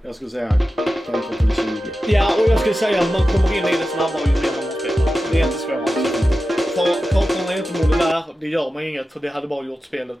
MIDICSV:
0, 0, Header, 1, 5, 480
1, 0, Start_track
1, 0, Key_signature, -3, "minor"
1, 0, Tempo, 357143
1, 681, Time_signature, 4, 2, 24, 8
1, 10909, End_track
2, 0, Start_track
2, 0, Title_t, "Synth texture"
2, 0, Program_c, 0, 99
2, 684, Note_on_c, 0, 91, 85
2, 10909, Note_off_c, 0, 91, 0
2, 10909, End_track
3, 0, Start_track
3, 0, Title_t, "Synth stab"
3, 0, Program_c, 1, 62
3, 1047, Note_on_c, 1, 60, 71
3, 1047, Note_on_c, 1, 75, 77
3, 1048, Note_on_c, 1, 67, 65
3, 1048, Note_on_c, 1, 70, 64
3, 1153, Note_off_c, 1, 60, 0
3, 1153, Note_off_c, 1, 67, 0
3, 1153, Note_off_c, 1, 70, 0
3, 1153, Note_off_c, 1, 75, 0
3, 1527, Note_on_c, 1, 67, 74
3, 1527, Note_on_c, 1, 70, 75
3, 1527, Note_on_c, 1, 75, 87
3, 1528, Note_on_c, 1, 60, 83
3, 1703, Note_off_c, 1, 60, 0
3, 1703, Note_off_c, 1, 67, 0
3, 1703, Note_off_c, 1, 70, 0
3, 1703, Note_off_c, 1, 75, 0
3, 2964, Note_on_c, 1, 60, 80
3, 2964, Note_on_c, 1, 67, 73
3, 2964, Note_on_c, 1, 70, 73
3, 2964, Note_on_c, 1, 75, 86
3, 3072, Note_off_c, 1, 60, 0
3, 3072, Note_off_c, 1, 67, 0
3, 3072, Note_off_c, 1, 70, 0
3, 3072, Note_off_c, 1, 75, 0
3, 3445, Note_on_c, 1, 70, 75
3, 3446, Note_on_c, 1, 60, 82
3, 3446, Note_on_c, 1, 67, 72
3, 3446, Note_on_c, 1, 75, 86
3, 3552, Note_off_c, 1, 60, 0
3, 3552, Note_off_c, 1, 67, 0
3, 3552, Note_off_c, 1, 70, 0
3, 3552, Note_off_c, 1, 75, 0
3, 4887, Note_on_c, 1, 60, 72
3, 4887, Note_on_c, 1, 67, 67
3, 4887, Note_on_c, 1, 70, 66
3, 4887, Note_on_c, 1, 75, 81
3, 4993, Note_off_c, 1, 60, 0
3, 4993, Note_off_c, 1, 67, 0
3, 4993, Note_off_c, 1, 70, 0
3, 4993, Note_off_c, 1, 75, 0
3, 5367, Note_on_c, 1, 70, 75
3, 5367, Note_on_c, 1, 75, 94
3, 5368, Note_on_c, 1, 60, 80
3, 5368, Note_on_c, 1, 67, 77
3, 5543, Note_off_c, 1, 60, 0
3, 5543, Note_off_c, 1, 67, 0
3, 5543, Note_off_c, 1, 70, 0
3, 5543, Note_off_c, 1, 75, 0
3, 6808, Note_on_c, 1, 60, 80
3, 6808, Note_on_c, 1, 67, 72
3, 6808, Note_on_c, 1, 70, 72
3, 6808, Note_on_c, 1, 75, 88
3, 6913, Note_off_c, 1, 67, 0
3, 6913, Note_off_c, 1, 70, 0
3, 6913, Note_off_c, 1, 75, 0
3, 6914, Note_off_c, 1, 60, 0
3, 7290, Note_on_c, 1, 67, 71
3, 7290, Note_on_c, 1, 70, 71
3, 7290, Note_on_c, 1, 75, 89
3, 7291, Note_on_c, 1, 60, 81
3, 7394, Note_off_c, 1, 67, 0
3, 7394, Note_off_c, 1, 70, 0
3, 7394, Note_off_c, 1, 75, 0
3, 7395, Note_off_c, 1, 60, 0
3, 8009, Note_on_c, 1, 60, 89
3, 8009, Note_on_c, 1, 67, 82
3, 8009, Note_on_c, 1, 70, 83
3, 8009, Note_on_c, 1, 75, 101
3, 8114, Note_off_c, 1, 60, 0
3, 8114, Note_off_c, 1, 67, 0
3, 8114, Note_off_c, 1, 70, 0
3, 8114, Note_off_c, 1, 75, 0
3, 8730, Note_on_c, 1, 65, 72
3, 8730, Note_on_c, 1, 72, 67
3, 8730, Note_on_c, 1, 75, 67
3, 8730, Note_on_c, 1, 80, 80
3, 8834, Note_off_c, 1, 65, 0
3, 8834, Note_off_c, 1, 72, 0
3, 8834, Note_off_c, 1, 75, 0
3, 8834, Note_off_c, 1, 80, 0
3, 9209, Note_on_c, 1, 65, 81
3, 9209, Note_on_c, 1, 80, 90
3, 9210, Note_on_c, 1, 72, 75
3, 9210, Note_on_c, 1, 75, 75
3, 9384, Note_off_c, 1, 65, 0
3, 9384, Note_off_c, 1, 72, 0
3, 9384, Note_off_c, 1, 75, 0
3, 9384, Note_off_c, 1, 80, 0
3, 10647, Note_on_c, 1, 65, 79
3, 10647, Note_on_c, 1, 72, 75
3, 10647, Note_on_c, 1, 75, 74
3, 10647, Note_on_c, 1, 80, 88
3, 10753, Note_off_c, 1, 65, 0
3, 10753, Note_off_c, 1, 72, 0
3, 10753, Note_off_c, 1, 75, 0
3, 10753, Note_off_c, 1, 80, 0
3, 10909, End_track
4, 0, Start_track
4, 0, Title_t, "Ambient pad"
4, 0, Program_c, 2, 92
4, 682, Note_on_c, 2, 67, 70
4, 682, Note_on_c, 2, 70, 71
4, 683, Note_on_c, 2, 72, 85
4, 684, Note_on_c, 2, 63, 77
4, 4484, Note_off_c, 2, 72, 0
4, 4523, Note_on_c, 2, 74, 87
4, 8308, Note_off_c, 2, 67, 0
4, 8308, Note_off_c, 2, 70, 0
4, 8324, Note_off_c, 2, 74, 0
4, 8363, Note_on_c, 2, 65, 72
4, 8364, Note_on_c, 2, 72, 86
4, 8365, Note_on_c, 2, 68, 72
4, 10909, Note_off_c, 2, 63, 0
4, 10909, Note_off_c, 2, 65, 0
4, 10909, Note_off_c, 2, 68, 0
4, 10909, Note_off_c, 2, 72, 0
4, 10909, End_track
5, 0, Start_track
5, 0, Title_t, "Drums"
5, 681, Note_on_c, 9, 46, 76
5, 682, Note_on_c, 9, 36, 99
5, 808, Note_on_c, 9, 38, 46
5, 816, Note_off_c, 9, 36, 0
5, 816, Note_off_c, 9, 46, 0
5, 921, Note_on_c, 9, 46, 60
5, 942, Note_off_c, 9, 38, 0
5, 1049, Note_on_c, 9, 38, 42
5, 1055, Note_off_c, 9, 46, 0
5, 1163, Note_off_c, 9, 38, 0
5, 1163, Note_on_c, 9, 38, 106
5, 1163, Note_on_c, 9, 46, 78
5, 1290, Note_off_c, 9, 38, 0
5, 1290, Note_on_c, 9, 38, 45
5, 1297, Note_off_c, 9, 46, 0
5, 1404, Note_on_c, 9, 46, 61
5, 1424, Note_off_c, 9, 38, 0
5, 1530, Note_on_c, 9, 38, 37
5, 1538, Note_off_c, 9, 46, 0
5, 1643, Note_on_c, 9, 46, 80
5, 1664, Note_off_c, 9, 38, 0
5, 1770, Note_on_c, 9, 38, 39
5, 1777, Note_off_c, 9, 46, 0
5, 1881, Note_on_c, 9, 36, 81
5, 1882, Note_on_c, 9, 46, 62
5, 1904, Note_off_c, 9, 38, 0
5, 2010, Note_on_c, 9, 38, 41
5, 2016, Note_off_c, 9, 36, 0
5, 2016, Note_off_c, 9, 46, 0
5, 2122, Note_off_c, 9, 38, 0
5, 2122, Note_on_c, 9, 38, 105
5, 2122, Note_on_c, 9, 46, 77
5, 2248, Note_off_c, 9, 38, 0
5, 2248, Note_on_c, 9, 38, 44
5, 2256, Note_off_c, 9, 46, 0
5, 2361, Note_on_c, 9, 46, 61
5, 2382, Note_off_c, 9, 38, 0
5, 2487, Note_on_c, 9, 42, 40
5, 2496, Note_off_c, 9, 46, 0
5, 2600, Note_on_c, 9, 46, 79
5, 2622, Note_off_c, 9, 42, 0
5, 2725, Note_on_c, 9, 38, 44
5, 2735, Note_off_c, 9, 46, 0
5, 2840, Note_on_c, 9, 36, 87
5, 2840, Note_on_c, 9, 46, 62
5, 2860, Note_off_c, 9, 38, 0
5, 2966, Note_on_c, 9, 38, 43
5, 2974, Note_off_c, 9, 46, 0
5, 2975, Note_off_c, 9, 36, 0
5, 3079, Note_off_c, 9, 38, 0
5, 3079, Note_on_c, 9, 38, 109
5, 3079, Note_on_c, 9, 46, 81
5, 3205, Note_off_c, 9, 38, 0
5, 3205, Note_on_c, 9, 38, 46
5, 3213, Note_off_c, 9, 46, 0
5, 3319, Note_on_c, 9, 46, 63
5, 3320, Note_on_c, 9, 36, 84
5, 3340, Note_off_c, 9, 38, 0
5, 3446, Note_on_c, 9, 38, 44
5, 3453, Note_off_c, 9, 46, 0
5, 3454, Note_off_c, 9, 36, 0
5, 3559, Note_on_c, 9, 46, 80
5, 3581, Note_off_c, 9, 38, 0
5, 3694, Note_off_c, 9, 46, 0
5, 3800, Note_on_c, 9, 46, 59
5, 3929, Note_on_c, 9, 38, 43
5, 3935, Note_off_c, 9, 46, 0
5, 4042, Note_off_c, 9, 38, 0
5, 4042, Note_on_c, 9, 38, 105
5, 4042, Note_on_c, 9, 46, 75
5, 4176, Note_off_c, 9, 38, 0
5, 4176, Note_off_c, 9, 46, 0
5, 4282, Note_on_c, 9, 36, 88
5, 4283, Note_on_c, 9, 46, 63
5, 4410, Note_on_c, 9, 38, 52
5, 4416, Note_off_c, 9, 36, 0
5, 4417, Note_off_c, 9, 46, 0
5, 4522, Note_on_c, 9, 36, 102
5, 4522, Note_on_c, 9, 46, 80
5, 4544, Note_off_c, 9, 38, 0
5, 4649, Note_on_c, 9, 38, 47
5, 4656, Note_off_c, 9, 46, 0
5, 4657, Note_off_c, 9, 36, 0
5, 4763, Note_on_c, 9, 46, 61
5, 4783, Note_off_c, 9, 38, 0
5, 4890, Note_on_c, 9, 38, 42
5, 4897, Note_off_c, 9, 46, 0
5, 5001, Note_off_c, 9, 38, 0
5, 5001, Note_on_c, 9, 38, 107
5, 5001, Note_on_c, 9, 46, 81
5, 5128, Note_off_c, 9, 38, 0
5, 5128, Note_on_c, 9, 38, 47
5, 5136, Note_off_c, 9, 46, 0
5, 5243, Note_on_c, 9, 46, 60
5, 5263, Note_off_c, 9, 38, 0
5, 5369, Note_on_c, 9, 38, 38
5, 5377, Note_off_c, 9, 46, 0
5, 5482, Note_on_c, 9, 46, 81
5, 5504, Note_off_c, 9, 38, 0
5, 5609, Note_on_c, 9, 38, 39
5, 5616, Note_off_c, 9, 46, 0
5, 5721, Note_on_c, 9, 46, 62
5, 5723, Note_on_c, 9, 36, 84
5, 5743, Note_off_c, 9, 38, 0
5, 5849, Note_on_c, 9, 38, 42
5, 5855, Note_off_c, 9, 46, 0
5, 5857, Note_off_c, 9, 36, 0
5, 5962, Note_off_c, 9, 38, 0
5, 5962, Note_on_c, 9, 38, 106
5, 5962, Note_on_c, 9, 46, 79
5, 6088, Note_off_c, 9, 38, 0
5, 6088, Note_on_c, 9, 38, 45
5, 6096, Note_off_c, 9, 46, 0
5, 6203, Note_on_c, 9, 46, 65
5, 6223, Note_off_c, 9, 38, 0
5, 6329, Note_on_c, 9, 42, 39
5, 6337, Note_off_c, 9, 46, 0
5, 6442, Note_on_c, 9, 46, 78
5, 6463, Note_off_c, 9, 42, 0
5, 6570, Note_on_c, 9, 38, 44
5, 6577, Note_off_c, 9, 46, 0
5, 6682, Note_on_c, 9, 36, 85
5, 6682, Note_on_c, 9, 46, 61
5, 6704, Note_off_c, 9, 38, 0
5, 6810, Note_on_c, 9, 38, 45
5, 6817, Note_off_c, 9, 36, 0
5, 6817, Note_off_c, 9, 46, 0
5, 6923, Note_off_c, 9, 38, 0
5, 6923, Note_on_c, 9, 38, 107
5, 6923, Note_on_c, 9, 46, 84
5, 7048, Note_off_c, 9, 38, 0
5, 7048, Note_on_c, 9, 38, 49
5, 7057, Note_off_c, 9, 46, 0
5, 7163, Note_on_c, 9, 36, 86
5, 7164, Note_on_c, 9, 46, 62
5, 7183, Note_off_c, 9, 38, 0
5, 7292, Note_on_c, 9, 38, 46
5, 7297, Note_off_c, 9, 36, 0
5, 7298, Note_off_c, 9, 46, 0
5, 7405, Note_on_c, 9, 46, 83
5, 7426, Note_off_c, 9, 38, 0
5, 7539, Note_off_c, 9, 46, 0
5, 7885, Note_on_c, 9, 38, 105
5, 7885, Note_on_c, 9, 46, 72
5, 8020, Note_off_c, 9, 38, 0
5, 8020, Note_off_c, 9, 46, 0
5, 8125, Note_on_c, 9, 38, 98
5, 8125, Note_on_c, 9, 46, 72
5, 8251, Note_off_c, 9, 38, 0
5, 8251, Note_off_c, 9, 46, 0
5, 8251, Note_on_c, 9, 38, 93
5, 8251, Note_on_c, 9, 46, 73
5, 8363, Note_on_c, 9, 36, 99
5, 8365, Note_off_c, 9, 46, 0
5, 8365, Note_on_c, 9, 46, 81
5, 8385, Note_off_c, 9, 38, 0
5, 8489, Note_on_c, 9, 38, 49
5, 8497, Note_off_c, 9, 36, 0
5, 8499, Note_off_c, 9, 46, 0
5, 8604, Note_on_c, 9, 46, 61
5, 8624, Note_off_c, 9, 38, 0
5, 8729, Note_on_c, 9, 38, 44
5, 8738, Note_off_c, 9, 46, 0
5, 8841, Note_off_c, 9, 38, 0
5, 8841, Note_on_c, 9, 38, 109
5, 8841, Note_on_c, 9, 46, 82
5, 8967, Note_off_c, 9, 38, 0
5, 8967, Note_on_c, 9, 38, 47
5, 8976, Note_off_c, 9, 46, 0
5, 9080, Note_on_c, 9, 46, 62
5, 9101, Note_off_c, 9, 38, 0
5, 9207, Note_on_c, 9, 38, 39
5, 9215, Note_off_c, 9, 46, 0
5, 9320, Note_on_c, 9, 46, 80
5, 9342, Note_off_c, 9, 38, 0
5, 9448, Note_on_c, 9, 38, 40
5, 9454, Note_off_c, 9, 46, 0
5, 9562, Note_on_c, 9, 36, 85
5, 9562, Note_on_c, 9, 46, 62
5, 9583, Note_off_c, 9, 38, 0
5, 9688, Note_on_c, 9, 38, 42
5, 9696, Note_off_c, 9, 36, 0
5, 9696, Note_off_c, 9, 46, 0
5, 9802, Note_off_c, 9, 38, 0
5, 9802, Note_on_c, 9, 38, 107
5, 9802, Note_on_c, 9, 46, 82
5, 9929, Note_off_c, 9, 38, 0
5, 9929, Note_on_c, 9, 38, 44
5, 9937, Note_off_c, 9, 46, 0
5, 10044, Note_on_c, 9, 46, 64
5, 10063, Note_off_c, 9, 38, 0
5, 10169, Note_on_c, 9, 42, 39
5, 10178, Note_off_c, 9, 46, 0
5, 10283, Note_on_c, 9, 46, 80
5, 10303, Note_off_c, 9, 42, 0
5, 10409, Note_on_c, 9, 38, 46
5, 10417, Note_off_c, 9, 46, 0
5, 10520, Note_on_c, 9, 46, 63
5, 10521, Note_on_c, 9, 36, 87
5, 10543, Note_off_c, 9, 38, 0
5, 10648, Note_on_c, 9, 38, 44
5, 10655, Note_off_c, 9, 46, 0
5, 10656, Note_off_c, 9, 36, 0
5, 10760, Note_off_c, 9, 38, 0
5, 10760, Note_on_c, 9, 38, 110
5, 10760, Note_on_c, 9, 46, 83
5, 10895, Note_off_c, 9, 38, 0
5, 10895, Note_off_c, 9, 46, 0
5, 10909, End_track
0, 0, End_of_file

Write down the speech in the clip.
Jag skulle säga 15 till 20. Ja, och jag skulle säga att man kommer in i det snabbare ju mer man har spelat. Ja. Det är inte svårare än så. Definitivt. För kartorna är inte modulär, det gör man inget för det hade bara gjort spelet